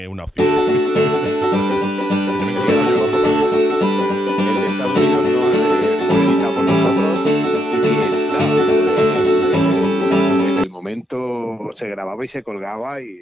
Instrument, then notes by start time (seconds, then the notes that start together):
steel-string acoustic guitar
0.38 D3 A3 D4 F#4 A4
0.56 D4 F#4 A4
0.67 A3 D4 F#4 A4
0.85 D4 F#4 A4
0.95 D3 A3 D4 F#4 A4
1.12 D4 F#4 A4
1.24 A3 D4 F#4 A4
1.41 D4 F#4 A4
1.52 G3 D4 G4 B4
1.70 D4 G4 B4
1.81 G3 D4 G4 B4
1.98 D4 G4 B4
2.10 G3 D4 G4 B4
2.27 D4 G4 B4
2.39 G3 D4 G4 B4
2.56 D4 G4 B4
2.67 D3 A3 D4 F#4 A4
2.85 D4 F#4 A4
2.95 A3 D4 F#4 A4
3.12 D4 F#4 A4
3.24 D3 A3 D4 F#4 A4
3.40 D4 F#4 A4
3.52 A3 D4 F#4 A4
3.70 D4 F#4 A4
3.81 G3 D4 G4 B4
3.98 D4 G4 B4
4.09 G3 D4 G4 B4
4.27 D4 G4 B4
4.38 G3 D4 G4 B4
4.55 D4 G4 B4
4.67 G3 D4 G4 B4
4.85 D4 G4 B4
4.95 D3 A3 D4 F#4 A4
5.12 D4 F#4 A4
5.23 A3 D4 F#4 A4
5.41 D4 F#4 A4
5.52 D3 A3 D4 F#4 A4
5.70 D4 F#4 A4
5.81 A3 D4 F#4 A4
5.99 D4 F#4 A4
6.09 A2 E3 G3 C#4 G4 A4
6.27 G3 C#4 G4 A4
6.38 G3 C#4 G4 A4
6.56 G3 C#4 G4 A4
6.67 A2 E3 G3 C#4 G4 A4
6.85 G3 C#4 G4 A4
6.96 G3 C#4 G4 A4
7.13 G3 C#4 G4 A4
7.25 D3 A3 D4 F#4 A4
7.43 D4 F#4 A4
7.53 A3 D4 F#4 A4
7.72 D4 F#4 A4
7.83 D3 A3 D4 F#4 A4
8.01 D4 F#4 A4
8.11 A3 D4 F#4 A4
8.29 D4 F#4 A4
8.39 D3 A3 D4 F#4 A4
8.57 D4 F#4 A4
8.67 A3 D4 F#4 A4
8.86 D4 F#4 A4
8.96 D3 A3 D4 F#4 A4
9.13 D4 F#4 A4
9.25 A3 D4 F#4 A4
9.41 D4 F#4 A4
9.52 A2 E3 G3 C#4 G4 A4
9.71 G3 C#4 G4 A4
9.82 G3 C#4 G4 A4
10.00 G3 C#4 G4 A4
10.11 A2 E3 G3 C#4 G4 A4
10.28 G3 C#4 G4 A4
10.38 G3 C#4 G4 A4
10.56 G3 C#4 G4 A4